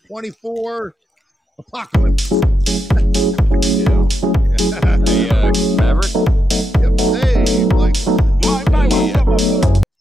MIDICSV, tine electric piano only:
0, 0, Header, 1, 2, 480
1, 0, Start_track
1, 0, Tempo, 480000
1, 1947, Time_signature, 4, 2, 24, 8
1, 9832, End_track
2, 0, Start_track
2, 0, Title_t, "Tine electric piano"
2, 0, Program_c, 0, 4
2, 1944, Note_on_c, 0, 54, 84
2, 1946, Note_on_c, 0, 57, 77
2, 1948, Note_on_c, 0, 61, 77
2, 1950, Note_on_c, 0, 64, 80
2, 1953, Note_on_c, 0, 68, 97
2, 2082, Note_off_c, 0, 54, 0
2, 2082, Note_off_c, 0, 57, 0
2, 2083, Note_off_c, 0, 61, 0
2, 2084, Note_off_c, 0, 64, 0
2, 2086, Note_off_c, 0, 68, 0
2, 2308, Note_on_c, 0, 54, 84
2, 2310, Note_on_c, 0, 57, 76
2, 2311, Note_on_c, 0, 61, 79
2, 2314, Note_on_c, 0, 64, 78
2, 2315, Note_on_c, 0, 68, 93
2, 2390, Note_off_c, 0, 54, 0
2, 2391, Note_off_c, 0, 57, 0
2, 2392, Note_off_c, 0, 61, 0
2, 2393, Note_off_c, 0, 64, 0
2, 2394, Note_off_c, 0, 68, 0
2, 2666, Note_on_c, 0, 54, 75
2, 2667, Note_on_c, 0, 57, 68
2, 2670, Note_on_c, 0, 61, 68
2, 2670, Note_on_c, 0, 64, 69
2, 2674, Note_on_c, 0, 68, 83
2, 2752, Note_off_c, 0, 54, 0
2, 2752, Note_off_c, 0, 57, 0
2, 2754, Note_off_c, 0, 61, 0
2, 2754, Note_off_c, 0, 64, 0
2, 2756, Note_off_c, 0, 68, 0
2, 2907, Note_on_c, 0, 54, 69
2, 2908, Note_on_c, 0, 57, 63
2, 2909, Note_on_c, 0, 61, 61
2, 2914, Note_on_c, 0, 64, 60
2, 2915, Note_on_c, 0, 68, 75
2, 3119, Note_off_c, 0, 54, 0
2, 3120, Note_off_c, 0, 57, 0
2, 3120, Note_off_c, 0, 61, 0
2, 3122, Note_off_c, 0, 64, 0
2, 3123, Note_off_c, 0, 68, 0
2, 3146, Note_on_c, 0, 54, 77
2, 3147, Note_on_c, 0, 57, 69
2, 3150, Note_on_c, 0, 61, 71
2, 3152, Note_on_c, 0, 64, 72
2, 3153, Note_on_c, 0, 68, 85
2, 3282, Note_off_c, 0, 54, 0
2, 3283, Note_off_c, 0, 57, 0
2, 3284, Note_off_c, 0, 61, 0
2, 3286, Note_off_c, 0, 64, 0
2, 3286, Note_off_c, 0, 68, 0
2, 3506, Note_on_c, 0, 54, 92
2, 3507, Note_on_c, 0, 57, 80
2, 3510, Note_on_c, 0, 61, 84
2, 3511, Note_on_c, 0, 64, 84
2, 3512, Note_on_c, 0, 68, 99
2, 3837, Note_off_c, 0, 54, 0
2, 3837, Note_off_c, 0, 57, 0
2, 3839, Note_off_c, 0, 61, 0
2, 3839, Note_off_c, 0, 64, 0
2, 3840, Note_off_c, 0, 68, 0
2, 3862, Note_on_c, 0, 54, 87
2, 3865, Note_on_c, 0, 57, 78
2, 3867, Note_on_c, 0, 61, 80
2, 3869, Note_on_c, 0, 64, 82
2, 3871, Note_on_c, 0, 68, 98
2, 4000, Note_off_c, 0, 54, 0
2, 4002, Note_off_c, 0, 57, 0
2, 4003, Note_off_c, 0, 61, 0
2, 4004, Note_off_c, 0, 64, 0
2, 4005, Note_off_c, 0, 68, 0
2, 4226, Note_on_c, 0, 54, 86
2, 4227, Note_on_c, 0, 57, 79
2, 4230, Note_on_c, 0, 61, 78
2, 4232, Note_on_c, 0, 64, 76
2, 4234, Note_on_c, 0, 68, 96
2, 4309, Note_off_c, 0, 54, 0
2, 4310, Note_off_c, 0, 57, 0
2, 4311, Note_off_c, 0, 61, 0
2, 4312, Note_off_c, 0, 64, 0
2, 4313, Note_off_c, 0, 68, 0
2, 4586, Note_on_c, 0, 54, 76
2, 4589, Note_on_c, 0, 57, 69
2, 4590, Note_on_c, 0, 61, 72
2, 4592, Note_on_c, 0, 64, 71
2, 4595, Note_on_c, 0, 68, 83
2, 4672, Note_off_c, 0, 54, 0
2, 4673, Note_off_c, 0, 57, 0
2, 4674, Note_off_c, 0, 61, 0
2, 4675, Note_off_c, 0, 64, 0
2, 4676, Note_off_c, 0, 68, 0
2, 4824, Note_on_c, 0, 54, 70
2, 4825, Note_on_c, 0, 57, 60
2, 4826, Note_on_c, 0, 61, 63
2, 4829, Note_on_c, 0, 64, 63
2, 4831, Note_on_c, 0, 68, 74
2, 5037, Note_off_c, 0, 54, 0
2, 5038, Note_off_c, 0, 57, 0
2, 5039, Note_off_c, 0, 61, 0
2, 5040, Note_off_c, 0, 64, 0
2, 5041, Note_off_c, 0, 68, 0
2, 5064, Note_on_c, 0, 54, 79
2, 5065, Note_on_c, 0, 57, 70
2, 5068, Note_on_c, 0, 61, 72
2, 5068, Note_on_c, 0, 64, 72
2, 5070, Note_on_c, 0, 68, 85
2, 5201, Note_off_c, 0, 54, 0
2, 5202, Note_off_c, 0, 57, 0
2, 5203, Note_off_c, 0, 61, 0
2, 5203, Note_off_c, 0, 64, 0
2, 5204, Note_off_c, 0, 68, 0
2, 5424, Note_on_c, 0, 54, 92
2, 5426, Note_on_c, 0, 57, 83
2, 5429, Note_on_c, 0, 61, 86
2, 5432, Note_on_c, 0, 64, 81
2, 5433, Note_on_c, 0, 68, 100
2, 5756, Note_off_c, 0, 54, 0
2, 5757, Note_off_c, 0, 57, 0
2, 5758, Note_off_c, 0, 61, 0
2, 5760, Note_off_c, 0, 64, 0
2, 5761, Note_off_c, 0, 68, 0
2, 5780, Note_on_c, 0, 54, 88
2, 5782, Note_on_c, 0, 57, 80
2, 5785, Note_on_c, 0, 59, 80
2, 5785, Note_on_c, 0, 63, 83
2, 5788, Note_on_c, 0, 69, 99
2, 5919, Note_off_c, 0, 54, 0
2, 5920, Note_off_c, 0, 57, 0
2, 5922, Note_off_c, 0, 59, 0
2, 5922, Note_off_c, 0, 63, 0
2, 5923, Note_off_c, 0, 69, 0
2, 6142, Note_on_c, 0, 54, 88
2, 6144, Note_on_c, 0, 57, 81
2, 6146, Note_on_c, 0, 59, 83
2, 6148, Note_on_c, 0, 63, 81
2, 6151, Note_on_c, 0, 69, 94
2, 6227, Note_off_c, 0, 54, 0
2, 6228, Note_off_c, 0, 57, 0
2, 6229, Note_off_c, 0, 59, 0
2, 6230, Note_off_c, 0, 63, 0
2, 6232, Note_off_c, 0, 69, 0
2, 6500, Note_on_c, 0, 54, 76
2, 6502, Note_on_c, 0, 57, 72
2, 6504, Note_on_c, 0, 59, 70
2, 6507, Note_on_c, 0, 63, 73
2, 6508, Note_on_c, 0, 69, 84
2, 6589, Note_off_c, 0, 54, 0
2, 6590, Note_off_c, 0, 57, 0
2, 6591, Note_off_c, 0, 59, 0
2, 6592, Note_off_c, 0, 63, 0
2, 6593, Note_off_c, 0, 69, 0
2, 6742, Note_on_c, 0, 54, 69
2, 6743, Note_on_c, 0, 57, 63
2, 6745, Note_on_c, 0, 59, 64
2, 6747, Note_on_c, 0, 63, 63
2, 6750, Note_on_c, 0, 69, 74
2, 6956, Note_off_c, 0, 54, 0
2, 6957, Note_off_c, 0, 57, 0
2, 6958, Note_off_c, 0, 59, 0
2, 6959, Note_off_c, 0, 63, 0
2, 6960, Note_off_c, 0, 69, 0
2, 6982, Note_on_c, 0, 54, 78
2, 6984, Note_on_c, 0, 57, 73
2, 6987, Note_on_c, 0, 59, 72
2, 6988, Note_on_c, 0, 63, 71
2, 6990, Note_on_c, 0, 69, 88
2, 7120, Note_off_c, 0, 54, 0
2, 7121, Note_off_c, 0, 57, 0
2, 7123, Note_off_c, 0, 59, 0
2, 7123, Note_off_c, 0, 63, 0
2, 7124, Note_off_c, 0, 69, 0
2, 7346, Note_on_c, 0, 54, 88
2, 7349, Note_on_c, 0, 57, 80
2, 7351, Note_on_c, 0, 59, 84
2, 7353, Note_on_c, 0, 63, 83
2, 7355, Note_on_c, 0, 69, 103
2, 7677, Note_off_c, 0, 54, 0
2, 7678, Note_off_c, 0, 57, 0
2, 7679, Note_off_c, 0, 59, 0
2, 7680, Note_off_c, 0, 63, 0
2, 7681, Note_off_c, 0, 69, 0
2, 7705, Note_on_c, 0, 54, 90
2, 7706, Note_on_c, 0, 57, 79
2, 7708, Note_on_c, 0, 59, 80
2, 7710, Note_on_c, 0, 63, 82
2, 7713, Note_on_c, 0, 69, 99
2, 7842, Note_off_c, 0, 54, 0
2, 7842, Note_off_c, 0, 57, 0
2, 7843, Note_off_c, 0, 59, 0
2, 7844, Note_off_c, 0, 63, 0
2, 7846, Note_off_c, 0, 69, 0
2, 8066, Note_on_c, 0, 54, 86
2, 8068, Note_on_c, 0, 57, 82
2, 8070, Note_on_c, 0, 59, 79
2, 8072, Note_on_c, 0, 63, 80
2, 8074, Note_on_c, 0, 69, 96
2, 8149, Note_off_c, 0, 54, 0
2, 8150, Note_off_c, 0, 57, 0
2, 8151, Note_off_c, 0, 59, 0
2, 8152, Note_off_c, 0, 63, 0
2, 8153, Note_off_c, 0, 69, 0
2, 8422, Note_on_c, 0, 54, 76
2, 8424, Note_on_c, 0, 57, 70
2, 8426, Note_on_c, 0, 59, 70
2, 8428, Note_on_c, 0, 63, 69
2, 8430, Note_on_c, 0, 69, 85
2, 8510, Note_off_c, 0, 54, 0
2, 8510, Note_off_c, 0, 57, 0
2, 8512, Note_off_c, 0, 59, 0
2, 8513, Note_off_c, 0, 63, 0
2, 8514, Note_off_c, 0, 69, 0
2, 8665, Note_on_c, 0, 54, 67
2, 8667, Note_on_c, 0, 57, 62
2, 8669, Note_on_c, 0, 59, 63
2, 8671, Note_on_c, 0, 63, 63
2, 8673, Note_on_c, 0, 69, 76
2, 8878, Note_off_c, 0, 54, 0
2, 8879, Note_off_c, 0, 57, 0
2, 8880, Note_off_c, 0, 59, 0
2, 8881, Note_off_c, 0, 63, 0
2, 8882, Note_off_c, 0, 69, 0
2, 8904, Note_on_c, 0, 54, 79
2, 8906, Note_on_c, 0, 57, 74
2, 8908, Note_on_c, 0, 59, 72
2, 8910, Note_on_c, 0, 63, 75
2, 8913, Note_on_c, 0, 69, 88
2, 9041, Note_off_c, 0, 54, 0
2, 9042, Note_off_c, 0, 57, 0
2, 9043, Note_off_c, 0, 59, 0
2, 9044, Note_off_c, 0, 63, 0
2, 9046, Note_off_c, 0, 69, 0
2, 9267, Note_on_c, 0, 54, 91
2, 9268, Note_on_c, 0, 57, 83
2, 9271, Note_on_c, 0, 59, 85
2, 9272, Note_on_c, 0, 63, 83
2, 9274, Note_on_c, 0, 69, 103
2, 9597, Note_off_c, 0, 54, 0
2, 9598, Note_off_c, 0, 57, 0
2, 9599, Note_off_c, 0, 59, 0
2, 9600, Note_off_c, 0, 63, 0
2, 9601, Note_off_c, 0, 69, 0
2, 9624, Note_on_c, 0, 54, 88
2, 9625, Note_on_c, 0, 57, 80
2, 9628, Note_on_c, 0, 61, 82
2, 9629, Note_on_c, 0, 64, 81
2, 9632, Note_on_c, 0, 68, 96
2, 9761, Note_off_c, 0, 54, 0
2, 9762, Note_off_c, 0, 57, 0
2, 9763, Note_off_c, 0, 61, 0
2, 9764, Note_off_c, 0, 64, 0
2, 9766, Note_off_c, 0, 68, 0
2, 9832, End_track
0, 0, End_of_file